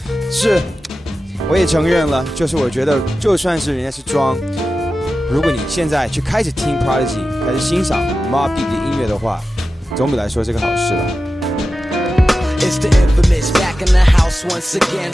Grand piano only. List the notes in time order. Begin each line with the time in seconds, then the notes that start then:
1.39 A#3 D4 E4 G4
2.07 A3 C4 E4 G4
2.90 A3 C4 E4 G4
4.56 A#3 D4 F4 A4
5.57 A#3 D4 E4 G4
6.90 A3 C4 E4 F4 G4
7.41 A3 C4 E4 F4 G4
8.08 G3 B3 D4 E4 F#4
9.90 F3 C4 D4 E4 A4
10.91 F3 C4 D4 E4 A4
11.41 F3 C4 D4 E4 A4
11.91 F#3 C4 D4 D#4 C5
12.91 F#3 C4 D4 D#4 A4
13.41 F#3 C4 D4 D#4 A4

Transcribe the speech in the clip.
是，我也承认了，就是我觉得，就算是人家是装，如果你现在去开始听 Prodigy，开始欣赏 Mobb Deep 的音乐的话，总体来说是个好事了。It's the infamous back in the house once again.